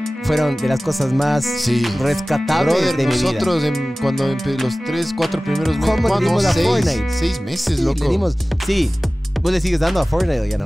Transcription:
Already playing: A3
0.06 closed hi-hat
0.16 B3
0.37 closed hi-hat
0.58 A3, closed hi-hat
0.80 G3, closed hi-hat
1.01 closed hi-hat
1.22 A3, closed hi-hat
1.43 B3
1.64 A3, closed hi-hat
1.85 G3, clap
2.06 G3, open hi-hat
2.18 closed hi-hat
2.27 A3, closed hi-hat
2.49 B3, closed hi-hat
2.70 closed hi-hat
2.81 C4
2.91 closed hi-hat
3.02 D4
3.12 clap, closed hi-hat
3.19 closed hi-hat
3.26 closed hi-hat
3.33 A3
3.44 closed hi-hat
3.54 B3
3.75 closed hi-hat
3.96 A3, closed hi-hat
4.18 G3, closed hi-hat
4.39 closed hi-hat
4.60 A3, clap, closed hi-hat
4.81 B3
5.02 A3, closed hi-hat
5.23 G3, clap
5.44 G3
5.55 closed hi-hat
5.65 B1 A3, kick, closed hi-hat
5.86 B3, closed hi-hat
5.98 B2, kick
6.08 closed hi-hat
6.19 C4
6.29 closed hi-hat
6.40 D4
6.50 F#2, clap, closed hi-hat
6.57 closed hi-hat
6.64 B2, closed hi-hat
6.71 A3
6.82 B1, kick, closed hi-hat
6.92 B3
7.13 closed hi-hat
7.34 closed hi-hat
7.56 closed hi-hat
7.67 A1, kick
7.77 closed hi-hat
7.98 closed hi-hat
8.09 E2
8.25 A1
8.40 A1, closed hi-hat
8.51 A1, kick
8.61 clap
8.82 A1, open hi-hat
8.94 closed hi-hat
9.04 G1, kick, closed hi-hat
9.25 closed hi-hat
9.36 G1, kick
9.46 closed hi-hat
9.67 closed hi-hat
9.88 clap, closed hi-hat
9.95 closed hi-hat
10.02 closed hi-hat
10.20 G1, kick, closed hi-hat
10.51 closed hi-hat

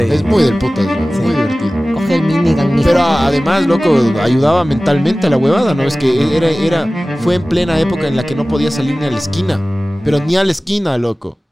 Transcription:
0.10 F2
0.23 D#2
0.37 A#3
0.49 G3
0.61 C4
0.75 G3
0.86 D4
0.98 D#2
1.11 G3
1.23 A#3
1.35 D4
1.48 C4
1.61 G3
1.72 D#2
1.86 A#3
1.97 G3
2.10 C4
2.21 G3
2.33 D4
2.45 D#2
2.58 G3
2.71 A#3
2.83 D4
2.94 C4
3.07 G3
3.18 D#2
3.32 C4
3.44 G3
3.57 C#4
3.68 G3
3.80 D#4
3.90 A#3
4.04 G3
4.16 D#3
4.28 C3
4.41 A2
4.53 F2
4.66 D2
4.80 G3
4.93 F#3
5.04 A3
5.17 F#3
5.29 A#3
5.39 A3
5.52 G3
5.65 F#3
5.78 D#3
5.90 D3
6.04 C3
6.16 A#2
6.31 F3
6.43 D3
6.56 G3
6.70 D3
6.82 A3
6.93 F3
7.06 D3
7.19 A#2
7.31 G2
7.44 D#2
7.56 D2
7.68 C2
7.82 G3
7.95 D#3
8.09 A3
8.21 D#3
8.35 A#3
8.46 D2
8.61 A#3
8.73 D3
8.86 C4
8.99 D3
9.13 D4
9.24 G2
10.02 A2
10.16 D3

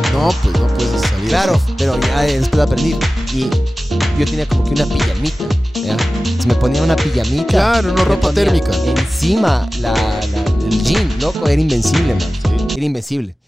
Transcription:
Already playing: A#2, downlifter
0.04 kick, snare, clap, closed hi-hat, shekere
0.19 A#3, closed hi-hat
0.30 A#1, closed hi-hat, open hi-hat, shekere
0.43 closed hi-hat, shekere
0.54 G#3 C4 C#4 D#4 A#4, kick, closed hi-hat, shekere
0.69 closed hi-hat
0.79 A#1, closed hi-hat, open hi-hat, shekere
0.93 G#3 C4 C#4 D#4 F4 A#4, closed hi-hat, shekere
1.04 kick, snare, clap, closed hi-hat, shekere
1.18 closed hi-hat, shekere
1.29 A#3, closed hi-hat, open hi-hat, shekere
1.43 G#3 C4 C#4 D#4 C#5, closed hi-hat, shekere
1.54 kick, closed hi-hat, shekere
1.67 A#3, shekere
1.79 F2, open hi-hat, shekere
1.92 F1 G#3 C4 C#4 D#4 A#4, closed hi-hat, shekere
2.03 D#4 A#4, kick, snare, clap, closed hi-hat, shekere
2.17 snare, closed hi-hat
2.28 A#1, closed hi-hat, open hi-hat, shekere
2.42 F4, snare, closed hi-hat, shekere
2.53 F1 D#3 G3 G#3 A#3 F4, kick, closed hi-hat, shekere
2.67 closed hi-hat
2.77 F1 A#3, open hi-hat, shekere
2.91 D#3 G3 G#3 A#3 F4, closed hi-hat, shekere
3.02 kick, snare, clap, closed hi-hat, shekere
3.16 A#3, snare, closed hi-hat, shekere
3.26 closed hi-hat, open hi-hat, shekere
3.41 D#3 G3 G#3 A#3 G#4, closed hi-hat, shekere
3.52 A#4, kick, closed hi-hat, shekere
3.66 closed hi-hat, shekere
3.77 F1, closed hi-hat, open hi-hat, shekere
3.91 F2 D#3 G3 G#3 A#3 F4, closed hi-hat, shekere
4.01 D#3 G3 G#3 A#3 F4, kick, snare, clap, closed hi-hat, shekere
4.16 closed hi-hat
4.26 F1 A#3, closed hi-hat, open hi-hat, shekere
4.41 shekere
4.51 D#3 G3 G#3 A#3 F4, kick, closed hi-hat, shekere
4.65 A#3, closed hi-hat
4.76 F1, closed hi-hat, open hi-hat, shekere
4.90 D#3 G3 G#3 A#3 F4, closed hi-hat, shekere
5.00 A#4, kick, snare, clap, closed hi-hat, shekere
5.15 closed hi-hat, shekere
5.26 closed hi-hat, open hi-hat, shekere
5.39 D#3 G3 G#3 A#3 F4 G#4, closed hi-hat, shekere
5.50 kick, closed hi-hat, shekere
5.65 shekere
5.74 A#3, closed hi-hat, open hi-hat, shekere
5.89 D#3 G3 G#3 A#3 C4 F4, shekere
6.00 D#3 G3 G#3 A#3 F4, kick, snare, clap, closed hi-hat, shekere
6.14 G#3, snare, closed hi-hat
6.25 F2 A#3, closed hi-hat, open hi-hat, shekere
6.38 C4, snare, closed hi-hat, shekere
6.49 C#2 B3 D#4 E4 F#4 C#5, kick, closed hi-hat, shekere
6.64 A#3, closed hi-hat
6.74 C#2, open hi-hat, shekere
6.88 B3 D#4 E4 F#4 C#5, closed hi-hat, shekere
6.99 A#4, kick, snare, clap, closed hi-hat, shekere
7.13 snare, closed hi-hat, shekere
7.24 closed hi-hat, open hi-hat, shekere
7.37 B3 D#4 E4 F#4 E5, closed hi-hat, shekere
7.48 kick, closed hi-hat, shekere
7.62 closed hi-hat, shekere
7.74 C#2 A#3, closed hi-hat, open hi-hat, shekere
7.87 G#1 B3 D#4 E4 F#4 C#5, closed hi-hat, shekere
7.98 B3 D#4 E4 F#4 C#5, kick, snare, clap, closed hi-hat, shekere
8.12 A#3, closed hi-hat
8.23 C#2, closed hi-hat, open hi-hat, shekere
8.37 closed hi-hat, shekere
8.48 B3 D#4 E4 F#4 A#4 C#5, kick, closed hi-hat, shekere
8.62 closed hi-hat
8.72 C#2, closed hi-hat, open hi-hat, shekere
8.86 B3 D#4 E4 F#4 C#5, shekere
8.97 kick, snare, clap, closed hi-hat, shekere
9.12 closed hi-hat, shekere
9.22 A#3, closed hi-hat, open hi-hat, shekere
9.36 B3 D#4 E4 F#4 E5, closed hi-hat, shekere
9.47 kick, closed hi-hat, shekere
9.61 A#3, shekere
9.72 G#1, open hi-hat, shekere
9.85 G#1 B3 D#4 E4 F#4 C#5, shekere
9.96 B3 D#4 E4 F#4 A#4, kick, snare, clap, closed hi-hat, shekere
10.11 snare, closed hi-hat
10.22 C#2, closed hi-hat, open hi-hat, shekere
10.36 E4, snare, closed hi-hat, shekere
10.46 F#1 E3 G#3 A3 B3 F#4, kick, closed hi-hat, shekere
10.60 closed hi-hat
10.71 F#1 A3, open hi-hat, shekere
10.85 E3 G#3 A3 B3 F#4, closed hi-hat, shekere
10.95 kick, snare, clap, closed hi-hat, shekere
11.10 A3, snare, closed hi-hat, shekere
11.20 closed hi-hat, open hi-hat, shekere
11.34 E3 G#3 A3 B3 A4, closed hi-hat, shekere
11.46 A4, kick, closed hi-hat, shekere
11.60 closed hi-hat, shekere
11.69 F#1, closed hi-hat, open hi-hat, shekere
11.84 F#2 E3 G#3 A3 B3 E4 F#4, closed hi-hat, shekere
11.94 E3 G#3 A3 B3, kick, snare, clap, closed hi-hat, shekere
12.09 closed hi-hat
12.20 F#1 A3, closed hi-hat, open hi-hat, shekere
12.34 closed hi-hat, shekere
12.44 E3 G#3 A3 B3 F#4, kick, closed hi-hat, shekere
12.58 A3, closed hi-hat, shekere
12.69 F#1, closed hi-hat, open hi-hat, shekere

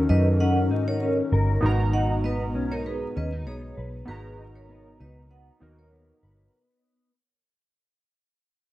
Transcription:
Already playing: D#3 C#4 D#4 F#4 A4 A#4
0.09 F#2 D#4 B4 D#5
0.40 C#4 D#5 F#5
0.71 G#2 D#4
0.88 A#4 C#5
1.02 C#4
1.32 G1 A#4
1.61 G#1 G#2 B3 D#4 F#4
1.66 A#5
1.93 D#4 D#5 F#5
2.24 B3 B4 D#5
2.55 B1 C#4
2.72 D#4 A#4 C#5
2.85 B3 G#4 B4
3.16 D#2 C#4 B4 D#5
3.32 D#4
3.46 B1 B3 G#4 C#5
3.77 B1 B4
4.05 G#1 B3 D#4 F#4 G#4 B4
4.11 A#5
4.38 D#4
4.56 A#4 C#5
4.69 B3
5.00 C#2 D#4 B4 D#5
5.30 B3 D#5 F#5
5.60 D#2 B3 D#4 F#4 A#4
5.79 A#4 C#5
5.92 B3
6.23 G1 B4

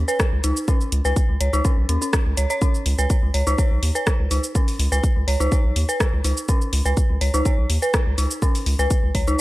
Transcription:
0.08 B4, cabasa
0.20 kick, cross-stick, cabasa
0.32 C#2
0.44 C#2 D#4, closed hi-hat, cabasa
0.57 cabasa
0.68 C#4, kick, cabasa
0.81 cabasa
0.92 C#2, closed hi-hat
1.05 C#2 B4, cabasa
1.16 kick, closed hi-hat, cabasa
1.29 C#2
1.41 C#2 C#5, closed hi-hat
1.53 C#2 D#4, cabasa
1.65 C#4, kick, cabasa
1.77 B1
1.89 D#2 C#4, closed hi-hat
2.02 C#4, cabasa
2.13 kick, cross-stick, cabasa
2.26 C#2
2.37 C#2 C#5, closed hi-hat, cabasa
2.50 C#5, cabasa
2.62 C#4, kick, cabasa
2.74 cabasa
2.86 C#2, open hi-hat
2.99 C#2 B4, cabasa
3.10 kick, closed hi-hat, cabasa
3.23 C#2
3.34 C#2 C#5, open hi-hat
3.47 C#2 D#4, cabasa
3.58 C#5, kick, cabasa
3.71 B1
3.83 D#2, open hi-hat
3.95 B4, cabasa
4.07 kick, cross-stick, cabasa
4.20 C#2
4.31 C#2 D#4, open hi-hat, cabasa
4.44 cabasa
4.55 C#4, kick, cabasa
4.68 open hi-hat, cabasa
4.79 C#2, open hi-hat
4.92 C#2 B4, cabasa
5.04 kick, closed hi-hat, cabasa
5.16 C#2
5.28 C#2 C#5, open hi-hat
5.40 C#2 D#4, cabasa
5.52 C#5, kick, cabasa
5.64 B1
5.76 D#2, open hi-hat
5.89 B4, cabasa
6.00 kick, cross-stick, cabasa
6.13 C#2
6.24 C#2 D#4, open hi-hat, cabasa
6.37 cabasa
6.49 C#4, kick, cabasa
6.61 cabasa
6.73 C#2, open hi-hat
6.85 C#2 B4, cabasa
6.97 kick, closed hi-hat, cabasa
7.10 C#2
7.21 C#2 C#5, open hi-hat
7.34 C#2 D#4, cabasa
7.45 C#5, kick, cabasa
7.58 B1
7.70 D#2, open hi-hat
7.82 B4, cabasa
7.94 kick, cross-stick, cabasa
8.06 C#2
8.18 C#2 D#4, open hi-hat, cabasa
8.31 cabasa
8.42 C#4, kick, cabasa
8.55 open hi-hat, cabasa
8.66 C#2, open hi-hat
8.79 C#2 B4, cabasa
8.91 kick, closed hi-hat, cabasa
9.03 C#2
9.15 C#2 C#5, kick, open hi-hat
9.27 C#2 D#4, cabasa

